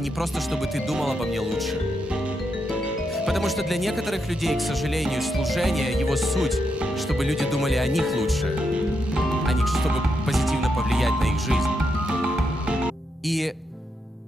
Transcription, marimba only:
\new Staff \with { instrumentName = "Marimba" } { \time 4/4 \key c \dorian \tempo 4 = 204 r4. ees''8 d''8 c''4 c''8 | bes'8 a'8 a'8 bes'8 g'4. r8 | b'8 a'8 cis''8 cis''8 ees''8 e''4 cis''8 | c''2. r4 |
r4. ees''8 d''8 c''4 c''8 | bes'8 a'8 a'8 bes'8 g'4. r8 | b'8 a'8 cis''8 cis''8 b'8 a'8 a'8 a'8~ | a'8 g'8 f'2 c'''8 c'''8 |
f'''8 ees'''4 c'''2 bes''8 | a''8 c'''8 bes''8 c'''4. c'''8 c'''8 | f'''8 ees'''8 d'''8 c'''2 bes''8 | }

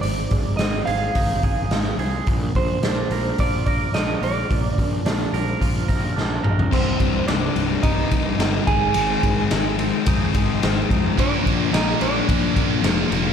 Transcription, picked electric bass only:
\new Staff \with { instrumentName = "Picked electric bass" } { \clef bass \time 4/4 \key bes \mixolydian \tempo 4 = 108 aes,,8 aes,,8 aes,,8 aes,,8 aes,,8 aes,,8 aes,,8 c,8 | bes,,8 bes,,8 bes,,8 bes,,8 bes,,4 bes,,8 bes,,8 | bes,,8 bes,,8 bes,,8 bes,,8 bes,,8 bes,,8 bes,,8 bes,,8 | c,,8 c,,8 c,,8 c,,8 c,,8 c,,8 g,,8 aes,,8 |
aes,,8 aes,,8 aes,,4 f,8 aes,,8 aes,,8 f,8 | bes,,8 bes,,8 bes,,8 bes,,8 bes,,8 bes,,8 f,,8 f,,8 | }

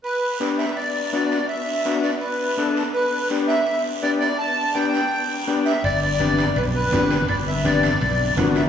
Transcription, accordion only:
\new Staff \with { instrumentName = "Accordion" } { \time 4/4 \key g \major \tempo 4 = 166 b'4 r8 e''8 d''4 d''4 | e''4. d''8 b'4. r8 | b'4 r8 e''4 r8 d''8 d''8 | a''4 g''2 r8 e''8 |
d''8 d''4. b'8 b'4. | d''8 e''8 d''2 r8 e''8 | }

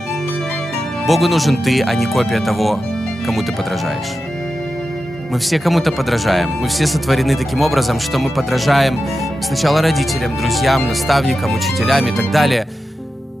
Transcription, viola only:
\new Staff \with { instrumentName = "Viola" } { \time 6/8 \key d \minor \tempo 4. = 86 f'8. e'8. d'4. | bes4. a4. | a8. bes8. cis'4. | f'2~ f'8 r8 |
d'16 f'16 d'16 f'16 d'16 f'16 d'16 f'16 d'16 f'16 d'16 f'16 | d'16 e'16 d'16 e'16 d'16 e'16 d'16 e'16 d'16 e'16 d'16 e'16 | cis'16 e'16 cis'16 e'16 cis'16 e'16 cis'16 e'16 cis'16 e'16 cis'16 e'16 | d'16 f'16 d'16 f'16 d'16 f'16 d'16 f'16 d'16 f'16 d'16 f'16 |
\key g \minor c'16 d'16 c'16 d'16 c'16 d'16 bes16 d'16 bes16 d'16 bes16 d'16 | }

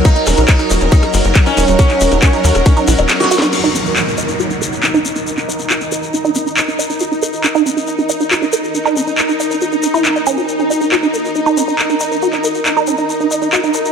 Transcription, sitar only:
\new Staff \with { instrumentName = "Sitar" } { \time 4/4 \key ees \minor \tempo 4 = 138 ees'8 r8 ees'8 r8 ees'16 r4 des'8 r16 | des'8 r8 des'8 r8 des'16 r4 ges'8 r16 | r1 | r1 |
r1 | r1 | r1 | r1 | }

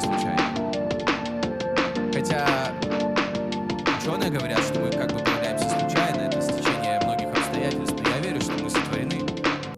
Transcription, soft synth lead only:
\new Staff \with { instrumentName = "Soft synth lead" } { \time 4/4 \key g \dorian \tempo 4 = 172 g''4. e''8 d''2 | c''4. bes'4. c''4 | d''2 r2 | r8 e''8 c''4 d''4. e''8 |
f''4. e''8 d''4 f''4~ | f''2 r2 | r1 | }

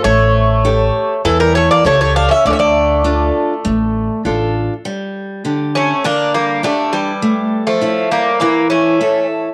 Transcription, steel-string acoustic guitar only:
\new Staff \with { instrumentName = "Steel-string acoustic guitar" } { \time 4/4 \key g \dorian \tempo 4 = 101 a4 <g' a' cis''>4 e4 <g' a' cis''>4 | d4 <d' f' a'>4 a4 <d' f' a'>4 | g4 <d g'>4 d4 <d' g' d''>4 | a4 <e' a' cis''>4 e4 <e' a' cis''>4 | }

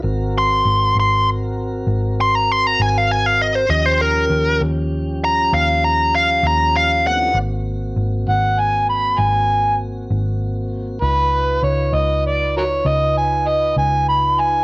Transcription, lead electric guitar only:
\new Staff \with { instrumentName = "Lead electric guitar" } { \time 12/8 \key aes \mixolydian \tempo 4. = 66 r8 c'''4 c'''8 r4. c'''16 bes''16 c'''16 bes''16 aes''16 f''16 aes''16 f''16 ees''16 c''16 | ees''16 c''16 bes'4 r4 bes''8 f''8 bes''8 f''8 bes''8 f''8 ges''8 | r1. | r1. | }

